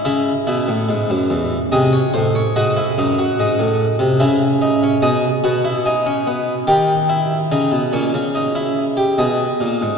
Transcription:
<<
  \new Staff \with { instrumentName = "Harpsichord" } { \time 3/4 \key cis \minor \tempo 4 = 72 << { e''2 dis''16 cis''16 bis'16 cis''16 | dis''4 dis''4 e''4 | dis''4 gis''4 g''4~ | g''2 dis''4 | } \\ { e'8 e'4. gis'4 | fis'16 e'16 dis'16 fis'4~ fis'16 e'8 dis'16 cis'16 | gis'8 fis'16 e'16 dis'16 cis'16 b8 g'8 e'8 | dis'8 cis'8 dis'16 e'8 g'16 gis'4 | } >> }
  \new Staff \with { instrumentName = "Harpsichord" } { \clef bass \time 3/4 \key cis \minor cis8 b,16 a,16 gis,16 fis,16 e,8 bis,8 a,8 | gis,8 fis,8 gis,16 a,8 bis,16 cis4 | b,8 b,4. dis4 | cis16 b,16 ais,16 cis4~ cis16 b,8 ais,16 gis,16 | }
>>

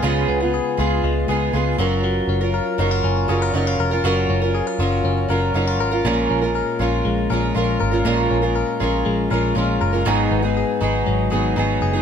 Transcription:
<<
  \new Staff \with { instrumentName = "Clean electric guitar" } { \time 4/4 \key fis \major \tempo 4 = 120 <cis gis b eis' gis'>8 b8 gis'8 eis'8 gis8 gis'8 eis'8 fis8 | fis8 cis'8 ais'8 dis'16 eis'16 cis'8 gis'16 ais'16 dis'16 eis'16 ais'8 | fis8 cis'8 gis'16 ais'16 eis'8 cis'8 ais'8 dis'16 eis'16 ais'8 | ais,8 cis'8 ais'8 eis'8 gis8 ais'8 eis'8 ais'8 |
ais,8 cis'8 ais'8 eis'8 gis8 ais'8 eis'8 ais'8 | gis,8 b8 gis'8 dis'8 fis8 gis'8 dis'8 gis'8 | }
  \new Staff \with { instrumentName = "Twelve-string acoustic guitar" } { \time 4/4 \key fis \major <cis gis b eis' gis'>8. <b eis' gis'>8. <gis b eis' gis'>4 <gis b eis' gis'>8 <gis b eis' gis'>8 <fis cis' eis' ais'>8~ | <fis cis' eis' ais'>8. <cis' eis' ais'>8. <fis cis' eis' ais'>4 <fis cis' eis' ais'>8 <fis cis' eis' ais'>8. <cis' eis' ais'>16 | <fis cis' eis' ais'>8. <cis' eis' ais'>8. <fis cis' eis' ais'>4 <fis cis' eis' ais'>8 <fis cis' eis' ais'>8. <cis' eis' ais'>16 | <ais, eis gis cis' eis' ais'>8. <gis cis' eis' ais'>8. <gis cis' eis' ais'>4 <gis cis' eis' ais'>8 <gis cis' eis' ais'>8. <gis cis' eis' ais'>16 |
<ais, eis gis cis' eis' ais'>8. <gis cis' eis' ais'>8. <gis cis' eis' ais'>4 <gis cis' eis' ais'>8 <gis cis' eis' ais'>8. <gis cis' eis' ais'>16 | <gis, dis fis b dis' gis'>8. <fis b dis' gis'>8. <fis b dis' gis'>4 <fis b dis' gis'>8 <fis b dis' gis'>8. <fis b dis' gis'>16 | }
  \new Staff \with { instrumentName = "Picked electric bass" } { \clef bass \time 4/4 \key fis \major cis,8 cis,8. r16 cis,8 cis,8 cis,8 cis,8 fis,,8~ | fis,,8 fis,,8. r16 fis,,8 fis,,8 fis,,8 fis,,8 eis,,8 | fis,,8 fis,,8. r16 fis,,8 fis,,8 fis,,8 fis,,8 gis,,8 | ais,,8 ais,,8. r16 ais,,8 ais,,8 ais,,8 ais,,8 gis,,8 |
ais,,8 ais,,8. r16 ais,,8 ais,,8 ais,,8 ais,,8 fis,,8 | gis,,8 gis,,8. r16 gis,,8 gis,,8 gis,,8 gis,,8 fis,,8 | }
>>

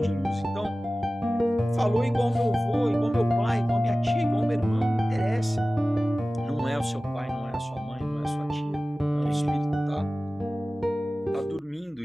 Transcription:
\new Staff \with { instrumentName = "Nylon-string guitar" } { \time 2/4 \key g \minor \tempo 4 = 77 << { r8 a''16 r4 r16 | r8 a''16 r4 r16 | r8 g''16 r4 r16 | r8 g''16 r4 r16 |
r8 a''16 r8. a''16 r16 | r8 a''16 r8. g''16 r16 | r4 bes'4 | } \\ { g,16 g''8 g''16 f''16 g''16 bes16 bes'16 | bes,16 g''8 g''16 f''16 g''16 d'16 d''16 | bes,16 f''8 f''16 ees''16 f''16 d'16 d''16 | a,16 fis''8 fis''16 ees''16 fis''16 d'16 d''16 |
bes,16 g''8 g''16 c16 g''8 g''16 | d16 g''8 g''16 d16 fis''8 fis''16 | g,8 bes4 g'8 | } >> }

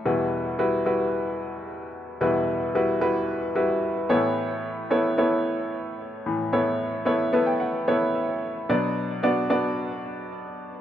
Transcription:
<<
  \new Staff \with { instrumentName = "Upright piano" } { \time 4/4 \key e \dorian \tempo 4 = 111 << { r1 | r1 | r1 | r4. a''16 g''16 fis''4 e''4 |
r1 | } \\ { <g e' fis' b'>4 <g e' fis' b'>8 <g e' fis' b'>2 r8 | <g e' fis' b'>4 <g e' fis' b'>8 <g e' fis' b'>4 <g e' fis' b'>4 <b e' a' cis''>8~ | <b e' a' cis''>4 <b e' a' cis''>8 <b e' a' cis''>2 r8 | <b e' a' cis''>4 <b e' a' cis''>8 <b e' a' b'>4 <b e' a' cis''>4. |
<b d' fis' d''>4 <b d' fis' d''>8 <b d' fis' d''>2 r8 | } >> }
  \new Staff \with { instrumentName = "Upright piano" } { \clef bass \time 4/4 \key e \dorian <e, b,>1 | <e, b,>2.~ <e, b,>8 <a, e>8~ | <a, e>2.~ <a, e>8 <a, e>8~ | <a, e>2.~ <a, e>8 r8 |
<b, fis>1 | }
>>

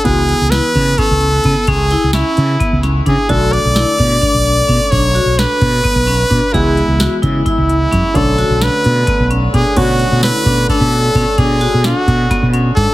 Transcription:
<<
  \new Staff \with { instrumentName = "Trumpet" } { \time 7/8 \key b \dorian \tempo 4 = 130 gis'4 b'4 a'4. | gis'4 e'4. r8 gis'8 | a'8 d''2. | cis''4 b'2~ b'8 |
e'4. r8 e'4. | a'4 b'4. r8 gis'8 | fis'4 b'4 a'4. | gis'4 fis'4. r8 a'8 | }
  \new Staff \with { instrumentName = "Vibraphone" } { \time 7/8 \key b \dorian fis'4 e'8 cis'8 cis'4 b8 | cis'8 e'8 cis'4 b8 cis'8 d'8 | fis'4 e'8 d'8 d'4 cis'8 | d'8 fis'8 d'4 b8 cis'8 d'8 |
gis'4 fis'8 e'8 e'4 cis'8 | d'8 fis'8 d'4 b8 cis'8 d'8 | fis'4 e'8 d'8 d'4 cis'8 | d'8 fis'8 d'4 b8 cis'8 r8 | }
  \new Staff \with { instrumentName = "Grand piano" } { \time 7/8 \key b \dorian <e b>2.~ <e b>8~ | <e b>2.~ <e b>8 | <d a d'>2.~ <d a d'>8~ | <d a d'>2.~ <d a d'>8 |
<e gis b>2.~ <e gis b>8 | <d a cis'>2.~ <d a cis'>8 | <d a cis'>2.~ <d a cis'>8~ | <d a cis'>2.~ <d a cis'>8 | }
  \new Staff \with { instrumentName = "Fretless electric bass" } { \clef bass \time 7/8 \key b \dorian cis,8. cis,8 r16 cis8 r16 cis,8. cis16 r16 | cis,8. cis,8 r16 cis8 r16 cis,8. cis16 r16 | b,,8. b,,8 r16 b,8 r16 b,,8. b,16 r16 | b,,8. b,,8 r16 b,8 r16 b,,8. b,16 r16 |
cis,8. cis,8 r16 cis8 r16 cis,8. fis,16 r16 | b,,8. b,,8 r16 b,8 r16 b,,8. b,16 r16 | b,8. b,8 r16 b,8 r16 b,8. b,16 r16 | b,8. b,8 r16 b,8 r16 b,8. gis,16 r16 | }
  \new DrumStaff \with { instrumentName = "Drums" } \drummode { \time 7/8 <hh bd>8 hh8 <hh sn>8 <hh bd>8 <hh bd>8 hh8 <hh bd>8 | <hh bd>8 hh8 <hh sn>8 hh8 <hh bd>8 <hh sn>8 <hh bd>8 | <hh bd>8 hh8 <hh sn>8 <hh bd>8 <hh bd>8 hh8 <hh bd>8 | <hh bd>8 hh8 <hh sn>8 <hh bd>8 <hh bd>8 hh8 <hh bd>8 |
<hh bd>8 hh8 <hh sn>8 <hh bd>8 <hh bd>8 hh8 <hh bd>8 | <hh bd>8 hh8 <hh sn>8 hh8 <hh bd>8 hh8 <hh bd>8 | <cymc hh bd>8 hh8 <hh sn>8 <hh bd>8 <hh bd>8 hh8 <hh bd>8 | <hh bd>8 hh8 <hh sn>8 <hh bd>8 <hh bd sn>8 hh8 <hh bd>8 | }
>>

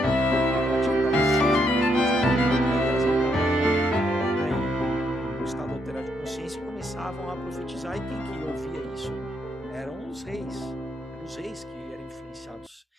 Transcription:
<<
  \new Staff \with { instrumentName = "Violin" } { \time 2/4 \key c \major \tempo 4 = 106 e''4. r8 | f''8 d'''16 c'''16 b''16 a''16 g''8 | a''16 f''16 g''16 e''4 c''16 | d''8 f''8 e''16 c''16 d''16 b'16 |
c''4. r8 | e''8 f''8 e''8 bes'8 | c''4. r8 | e''8 f''8 e''8 b'8 |
c''32 b'32 c''4~ c''16 r8 | c''2~ | c''2 | }
  \new Staff \with { instrumentName = "Cello" } { \time 2/4 \key c \major e'4 g'4~ | g'4 f'4 | e'4 g'4 | a'4 g'4 |
e'4. r8 | r2 | r2 | r2 |
r2 | r2 | r2 | }
  \new Staff \with { instrumentName = "Viola" } { \time 2/4 \key c \major c'2 | d'4 b4~ | b4 c'4 | d'4 f'4 |
e'4. r8 | a'2 | gis'8 g'8 f'8 e'8~ | e'4 g'4~ |
g'4 a'8 r8 | e'2~ | e'2 | }
  \new Staff \with { instrumentName = "Grand piano" } { \time 2/4 \key c \major c,8 <c' e' g'>4 <c' e' g'>8 | d,8 <b d' f'>4 <b d' f'>8 | c,8 <c' e' g'>4 <c' e' g'>8 | f,8 <a f' a'>8 g,8 <b f' g'>8 |
c,8 <c' e' g'>4 <c' e' g'>8 | \tuplet 3/2 { c,8 c'8 bes'8 c'8 bes'8 c'8 } | \tuplet 3/2 { c,8 c'8 gis'8 c'8 gis'8 c'8 } | \tuplet 3/2 { c,8 c'8 g'8 c'8 g'8 c'8 } |
\tuplet 3/2 { c,8 c'8 a'8 c'8 a'8 c'8 } | <c, c c' e' g' e''>2~ | <c, c c' e' g' e''>2 | }
>>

